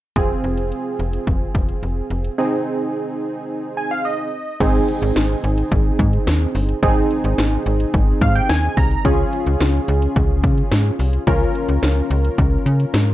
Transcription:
0.16 F1 C4 F4 G#4, kick, closed hi-hat
0.44 F1, closed hi-hat
0.58 closed hi-hat
0.72 closed hi-hat
0.99 F1, closed hi-hat
1.13 closed hi-hat
1.27 F1, kick, closed hi-hat
1.55 F1, kick, closed hi-hat
1.69 closed hi-hat
1.83 F1, closed hi-hat
2.10 F1, closed hi-hat
2.24 closed hi-hat
2.38 C4 D#4 G#4
3.77 G#5
3.91 F5
4.05 D#5
4.60 G#1 C4 D#4 G#4, kick, closed hi-hat, crash
4.88 closed hi-hat
5.02 G#1, closed hi-hat
5.16 G#1, snare, closed hi-hat
5.44 G#1, closed hi-hat
5.58 closed hi-hat
5.72 G#1, kick, closed hi-hat
5.99 G#2, kick, closed hi-hat
6.13 closed hi-hat
6.27 D#2, snare, closed hi-hat
6.55 G1, open hi-hat
6.69 closed hi-hat
6.83 G#1 C4 D#4 G#4, kick, closed hi-hat
7.11 closed hi-hat
7.24 G#1, closed hi-hat
7.38 G#1, snare, closed hi-hat
7.66 G#1, closed hi-hat
7.80 closed hi-hat
7.94 G#1, kick, closed hi-hat
8.21 G#2 F5, kick, closed hi-hat
8.35 G5, closed hi-hat
8.49 D#2 G#5, snare, closed hi-hat
8.77 C2 A#5, kick, open hi-hat
8.91 closed hi-hat
9.05 C#2 C#4 F4 G#4, kick, closed hi-hat
9.33 closed hi-hat
9.46 C#2, closed hi-hat
9.61 C#2, snare, closed hi-hat
9.88 C#2, closed hi-hat
10.02 closed hi-hat
10.16 C#2, kick, closed hi-hat
10.44 C#3, kick, closed hi-hat
10.58 closed hi-hat
10.72 G#2, snare, closed hi-hat
10.99 C2, open hi-hat
11.13 closed hi-hat
11.27 C#2 C#4 F4 A#4, kick, closed hi-hat
11.55 closed hi-hat
11.69 C#2, closed hi-hat
11.83 C#2, snare, closed hi-hat
12.10 C#2, closed hi-hat
12.24 closed hi-hat
12.38 C#2, kick, closed hi-hat
12.66 C#3, closed hi-hat
12.80 closed hi-hat
12.94 G#2, snare, closed hi-hat

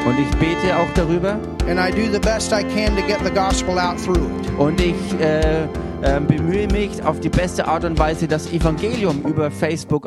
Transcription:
Already playing: A2 A3 D4 F4 A4 C5 D5 F5 D6
0.00 D2 D4 F4 A4, ride
0.17 ride
0.31 D2 A3 D4 F4 G4 A4, kick, ride
0.63 C2 D4 F4 A4, floor tom, ride
0.96 D2 D3 A3 D4 F4 G4 A4, kick, snare, clap, ride
1.03 A4
1.12 floor tom
1.27 E2 D4 F4 A4, ride
1.44 ride
1.59 F2 C3 F3 A3 C4 F4 G4 A4 F5 G5 C6, kick, ride
1.90 F2 A3 C4 F4 G4, floor tom, ride
2.23 F2 F3 A3 C4 F4 G4 A4, kick, snare, clap, ride
2.54 F2 C4 F4 G4, ride
2.71 ride
2.87 F2 A3 C4 D4 F4 G4 A4, kick, ride
3.18 E2 C4 F4 G4, floor tom, ride
3.50 F2 F3 A3 C4 F4 G4 A4, kick, snare, clap, ride
3.67 floor tom
3.82 E2 A3 C4 F4 G4, ride
4.14 F2 C3 F3 G3 A3 C4 F4 G4, kick, ride
4.46 F2 A3 C4 F4 G4, floor tom, ride
4.78 F2 F3 A3 C4 F4 G4, kick, snare, clap, ride
5.10 F2 C4 F4 G4, ride
5.27 ride
5.42 F2 A3 C4 F4 G4, kick, ride
5.74 E2 C4 F4 G4, floor tom, ride
6.06 F2 F3 A3 C4 F4 G4, kick, snare
6.37 E2 C4 F4 G4, mid tom
6.54 floor tom
6.69 F2 F3 G3 A3 C4 F4 G4 A4 F5 G5 C6, kick, closed hi-hat
7.01 F2 C4 F4 G4, closed hi-hat
7.33 F2 F3 A3 C4 F4 G4, kick, snare, clap, closed hi-hat
7.65 E2 C4 F4 G4, closed hi-hat
7.81 floor tom
7.97 F2 A3 C4 F4 G4, kick, snare
8.13 snare
8.28 F2 C4 F4 G4, snare
8.45 snare
8.61 E2 F2 F3 A3 C4 F4 G4, kick, snare
8.77 snare
8.92 A#1 F2 C4 F4 G4, snare
9.08 snare
9.24 C2 G2 C3 G3 C4 D#4 A#4
9.88 A2 C4 D#4 C5

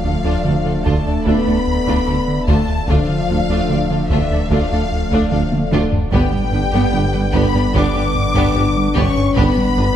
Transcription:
Already playing: D1 D3 F3 A3 D4 A4 D5 F5
0.04 D2 A3 D4 F4 A4
0.24 D2 A3 D4 F4
0.44 D2 D3 A3 D4 A4 D5
0.64 D2 D3 A3 D4 F4 A4
0.84 D2 A3 D4 F4 A5, taiko
1.05 D2 A3 D4 A4 D5
1.24 D2 A3 B3 D4 F4 B5, taiko
1.45 D2 A3 D4 A4 D5
1.67 D2
1.86 D2 A3 D4 F4, taiko
2.06 D2 A3 D4 A4 D5
2.28 D3
2.46 D2 A3 D4 F4 A5, taiko
2.69 D2
2.88 D1 D2 D3 F3 A3 D4 F4 A4 D5 F5, taiko
3.09 D3
3.29 D2 A3 D4 F4 A4
3.49 D2 A3 D4 F4
3.69 D2 D3 A3 D4 A4 D5
3.89 D2 D3 A3 D4 F4 A4
4.10 D2 E3 A3 D4 F4 E5, taiko
4.30 D2 A3 D4 A4 D5
4.49 D2 F3 A3 D4 F4 F5, taiko
4.72 D2 A3 D4 A4 D5
4.92 D2
5.11 D2 A3 D4 F4, taiko
5.31 D2 F3 A3 D4 A4 D5 F5, taiko mid
5.52 D3, taiko high
5.72 D2 A3 D4 F4, taiko mid
5.92 D2, taiko low
6.12 G1 G2 D3 G3 B3 D4 G4 B4 G5, taiko
6.32 G3, taiko low-mid
6.52 G1 G2 B3 D4 B4
6.71 G2 B3 D4 G4
6.92 G1 G2 G3 B3 D4 G4 D5
7.12 G2 G3 B3 D4 B4
7.33 G1 G2 B3 D4 G4 B5, taiko
7.54 G2 B3 D4 G4 D5
7.74 G1 G2 B3 D4 G4 D6, taiko
7.95 G2 B3 D4 G4 D5
8.15 G2, taiko low-mid
8.35 G2 B3 D4 G4, taiko
8.54 G1 G2 B3 D4 G4 D5, taiko low-mid
8.77 G3
8.95 G1 G2 B3 C#4 D4 G4 C#6, taiko
9.17 G2
9.35 G1 G2 D3 G3 B3 D4 G4 B4 D5 B5, taiko
9.57 G3, taiko low-mid
9.76 G1 G2 B3 D4 B4

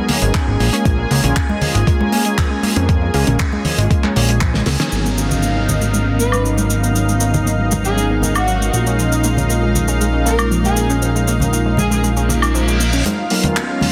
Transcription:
Already playing: F#3 B3 C#4 D#4 G#4 A#4 G#5
0.09 A#3, open hi-hat, low conga
0.22 G#1 F#3 G#3 B3 C#4 D#4 A#4, closed hi-hat
0.34 F#3, kick, clap, closed hi-hat
0.47 G#1 G#3
0.60 A#1 A#3, open hi-hat, high conga
0.72 G#3 A#3 C#4 F4 A#4, closed hi-hat
0.85 A#1 F3, kick, closed hi-hat
0.98 G#3
1.10 C#2 G#3 A#3 C#4 F4 A#4, open hi-hat
1.24 A#1 C#4, closed hi-hat, low conga
1.36 A#3, kick, clap, closed hi-hat
1.49 G#3 A#3 C#4 F4 D#5, high conga
1.61 F3, open hi-hat, low conga
1.75 G#1 G#3, closed hi-hat
1.86 G#3 A#3 C#4 F4 A#4, kick, closed hi-hat
2.00 C#4, high conga
2.12 A#3, open hi-hat
2.25 G#3 A#3 C#4 F4 A#4, closed hi-hat
2.38 F3, kick, clap, closed hi-hat
2.51 G#3
2.63 A#3, open hi-hat, high conga
2.76 F2 G#3 A#3 C#4 F4 A#4, closed hi-hat
2.89 F3, kick, closed hi-hat
3.02 G#3
3.13 C#2 G#3 A#3 C#4 F4 A#4, open hi-hat
3.27 A#1 C#4, closed hi-hat, low conga
3.39 A#3, kick, clap, closed hi-hat
3.52 G#3 A#3 C#4 F4 D#5, high conga
3.65 F3, open hi-hat, low conga
3.78 G#1 G#3, closed hi-hat
3.90 G#3 A#3 C#4 F4 A#4, kick, closed hi-hat
4.04 C#4, clap, high conga
4.15 A#1 G#3 A#3 C#4 F4 C#5, open hi-hat, low conga
4.29 G#3, closed hi-hat
4.41 F3, kick, clap, closed hi-hat
4.54 G#3 A#3 C#4 F4 A#4, snare
4.66 C#2 A#3, snare, open hi-hat, high conga
4.79 F#3 B3 C#4 D#4 A#4, snare, closed hi-hat
4.91 G#1 F#3 B3 C#4 D#4 A#4 F5, downlifter, cabasa
5.05 G#3, cabasa
5.18 A#3, cabasa
5.31 B3, low conga, cabasa
5.43 A#3, cabasa
5.56 G#3
5.68 F#3, low conga, cabasa
5.81 G#3, cabasa
5.94 G#3, cabasa
6.07 B3
6.19 A#3 B4, cabasa
6.32 G#3, cabasa, high woodblock
6.45 F#3, cabasa
6.58 G#3, high conga, cabasa
6.70 A#3, cabasa
6.83 B3, cabasa
6.96 F#3, cabasa
7.08 G#3, cabasa
7.20 A#3, cabasa
7.34 B3, low conga, cabasa
7.46 A#3, cabasa
7.59 G#3
7.71 F#3, high conga, low conga, cabasa
7.85 G#3 G#4, cabasa
7.97 G#3, cabasa
8.10 B3
8.22 A#3, high conga, low conga, cabasa
8.35 G#3 F#4, cabasa, high woodblock
8.48 F#3, cabasa
8.61 G#3, cabasa
8.73 A#1 G#3 A#3 C#4 F4 A#4, cabasa
8.87 C#4, cabasa
8.99 F3, cabasa
9.12 G#3, cabasa
9.24 A#3, cabasa
9.37 C#4, low conga, cabasa
9.50 A#3, cabasa
9.63 G#3
9.75 F3, low conga, cabasa
9.88 G#3, cabasa
10.01 G#3, cabasa
10.13 C#4
10.26 A#3 A#4, cabasa
10.39 G#3, cabasa, high woodblock
10.51 F3, cabasa
10.64 G#3 G#4, high conga, cabasa
10.77 A#3, cabasa
10.90 C#4, cabasa
11.02 F3, cabasa
11.15 G#3, cabasa
11.28 A#3, cabasa
11.40 C#4, low conga, cabasa
11.53 A#3, cabasa
11.66 G#3
11.77 F3 G#4, high conga, low conga, cabasa
11.91 G#3 G#4, cabasa
12.04 G#3, reverse cymbal, cabasa
12.17 C#4, cabasa
12.29 A#3, high conga, low conga, cabasa
12.42 G#3, cabasa, high woodblock
12.55 F3, cabasa
12.68 G#3, cabasa
12.80 A#3, cabasa
12.93 C#4, cabasa
13.05 G#1 F#3 F4 F5, closed hi-hat, riser, high conga
13.19 G#3
13.30 B1 F#3 A#3 B3 C#4 D#4 A#4, open hi-hat
13.44 G#1 B3, closed hi-hat, high conga, low conga
13.56 A#3, clap, closed hi-hat
13.69 F#3 G#3 B3 C#4 D#4 C#5
13.81 F#3, open hi-hat, high conga, low conga

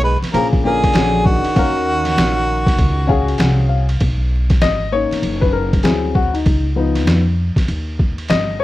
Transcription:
Already playing: B1 F#4
0.04 G#3 B4
0.22 muted upright bass stroke, snare, ride
0.33 A#1 F3 A#3 C#4 F4 G#4 A#4, ride
0.53 kick
0.64 D3 A#3 C#4 F4 G#4 A#4
0.83 kick, ride
0.93 A#1 C#4 D4 F#4 G#4, snare, hi-hat pedal, ride
1.25 D#3 F#4, kick
1.44 muted upright bass stroke, ride
1.55 D#2 C#4 F#4 A#4 F5, kick, ride
2.05 snare, ride
2.17 A#1, snare, hi-hat pedal, ride
2.66 kick, snare, ride
2.78 C#2, kick, ride
3.07 C#4 F#4 G#4 F5 G#5, kick
3.28 ride
3.38 C2 F#5, snare, hi-hat pedal, ride
3.69 F5
3.89 ride
4.00 B1, kick, ride
4.50 kick, snare, ride
4.62 G#1 D#5, snare, hi-hat pedal, ride
4.92 A#3 C#4 D#4 C#5
5.11 muted upright bass stroke, snare, ride
5.22 F#1, ride
5.41 B4, kick
5.53 A#4
5.73 kick, ride
5.83 D2 F#3 C4 E4 G#4, snare, hi-hat pedal, ride
6.15 F#4, kick
6.34 D#4, ride
6.46 C#2, kick, ride
6.76 F3 B3 D#4
6.95 snare, ride
7.07 F2, snare, hi-hat pedal, ride
7.56 muted upright bass stroke, kick, snare, ride
7.68 D#2, ride
7.99 kick
8.18 ride
8.28 G1 D#5, snare, hi-hat pedal, ride
8.60 C#5

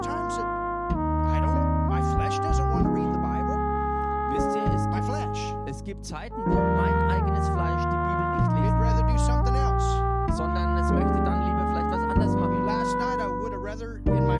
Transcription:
Already playing: G#1 G3 A#3 C4 D#4
0.02 F4
0.90 D#2
0.95 D#4
1.53 C4 D5
1.89 G4
2.16 G2
2.48 C2
2.74 F3 G#3
2.80 C#2 B3
2.84 D#4 G#4
4.34 G#3 C#4, muted upright bass stroke
4.66 G#1
6.32 A#4
6.46 F3 G3
6.52 D#2 A#3
6.57 D5
7.25 G4
7.55 F4
8.38 A#1
8.48 D#4
9.13 D4
9.41 G4
10.28 D2 E4
10.36 F4
10.89 F3 G#3 C4
10.94 D4
10.99 G4
11.30 G#4
11.94 A#4
12.16 G1 F3 G3 B3 D4
12.24 B4
14.06 C2 D#3 G3 A#3 D5
14.11 A#4

